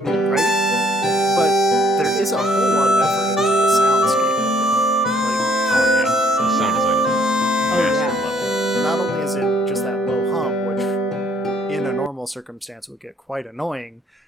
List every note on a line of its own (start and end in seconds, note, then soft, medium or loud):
0.05 0.65 E2 medium
0.05 1.03 E3 medium
0.05 0.37 G3 medium
0.05 0.70 B3 medium
0.05 1.36 G4 medium
0.37 1.03 G3 medium
0.37 1.05 A5 loud
0.72 1.70 B3 medium
1.04 1.64 E3 medium
1.04 2.37 G3 medium
1.04 2.02 G5 loud
1.38 3.37 G4 medium
1.71 2.04 B3 soft
2.03 2.65 E2 medium
2.03 2.70 B3 medium
2.03 2.18 G5 medium
2.37 3.03 G3 medium
2.37 3.04 E5 medium
2.71 3.71 B3 medium
3.02 3.65 E3 medium
3.02 4.05 G3 medium
3.02 3.36 G5 loud
3.37 4.01 G4 medium
3.37 4.06 E5 loud
3.72 4.04 B3 medium
4.03 4.65 A2 medium
4.03 4.71 C4 medium
4.03 5.04 D5 medium
4.37 5.05 A3 medium
4.72 5.72 C4 medium
5.05 5.66 E3 medium
5.05 6.38 A3 soft
5.05 5.70 C5 medium
5.39 7.41 E4 medium
5.70 6.06 C4 medium
5.70 6.02 B4 medium
6.04 6.67 A2 medium
6.04 6.72 C4 medium
6.04 6.40 E5 medium
6.38 7.06 A3 medium
6.38 7.08 D5 medium
6.74 7.73 C4 medium
7.06 7.67 E3 medium
7.06 8.04 A3 medium
7.06 8.07 C5 medium
7.41 9.41 E4 medium
7.74 8.04 C4 medium
8.07 8.68 E2 medium
8.07 8.75 B3 medium
8.07 9.38 B4 medium
8.41 9.08 G3 medium
8.75 9.75 B3 medium
9.09 9.69 E3 medium
9.09 10.42 G3 medium
9.42 11.44 G4 medium
9.75 10.08 B3 medium
10.07 10.69 E2 medium
10.07 10.76 B3 medium
10.43 11.10 G3 medium
10.77 11.78 B3 medium
11.11 11.71 E3 medium
11.11 12.06 G3 medium
11.45 12.06 G4 medium
11.79 12.06 B3 medium